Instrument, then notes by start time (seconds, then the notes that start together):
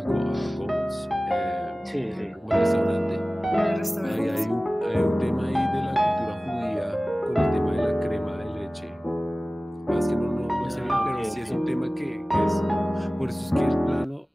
grand piano
0.05 D#2 C3 G3
0.10 F4
0.69 D#5
1.11 G5
1.31 C5 F5
2.51 F#2 E3 G#3 A#4 E5
2.56 A#3
3.44 F#5
3.52 E3 F#3 G#3 E5
3.58 D#5
3.64 E5
4.04 C4
4.19 C#4
4.35 E4
4.50 F#4
4.66 G#4
4.81 A#4
4.94 F2 D#3 G3 G#3 A#3
5.55 G5
5.96 D#5 G#5
6.48 F5
6.62 D#5
6.76 D5
6.92 C5
7.07 A#4
7.22 G#4
7.35 E2 D3 G#3 F#4 E5
7.40 G#4
7.78 D5
7.82 G#4
9.04 E3 B3 G#4
9.87 D#2 G3 D4 F4
10.50 A#5
10.90 G5 D6
11.51 D#3 F3 D#4
12.31 F2 D#3 D#5 A#5
12.35 G3 G#3
12.70 G#5
12.74 D#5
13.51 E2 E3 G#3 C#4 D4
13.57 F#4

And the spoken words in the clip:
Go, a Gobbles, eh, como el restaurante. El restaurante. Ahí hay un, hay un tema ahí de la cultura judía con el tema de la crema de leche. Es que no, no, no sé bien, pero sí es un tema que, que, es. Por eso es que el plano